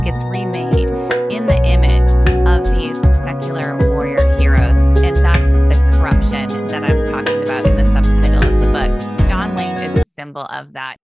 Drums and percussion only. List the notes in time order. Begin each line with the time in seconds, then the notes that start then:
0.34 cabasa
0.54 cabasa
0.73 kick, cabasa
1.11 finger snap, cabasa
1.31 cabasa
1.50 kick, cabasa
1.88 cabasa
2.08 cabasa
2.27 finger snap, kick, cabasa
2.65 cabasa
2.84 cabasa
2.94 cabasa
3.03 kick, cabasa
3.13 cabasa
3.42 cabasa
3.62 cabasa
3.81 kick, cabasa
4.19 cabasa
4.39 cabasa
4.58 kick, cabasa
4.96 cabasa
5.15 cabasa
5.34 finger snap, kick, cabasa
5.73 cabasa
5.92 cabasa
6.12 kick, cabasa
6.50 cabasa
6.69 cabasa
6.88 kick, cabasa
7.27 finger snap, cabasa
7.46 cabasa
7.51 cabasa
7.55 cabasa
7.61 cabasa
7.65 kick
7.71 cabasa
7.75 cabasa
7.80 cabasa
8.04 cabasa
8.23 cabasa
8.42 finger snap, kick, cabasa
8.81 cabasa
9.00 cabasa
9.19 kick, cabasa
9.58 cabasa
9.77 cabasa
9.96 kick, cabasa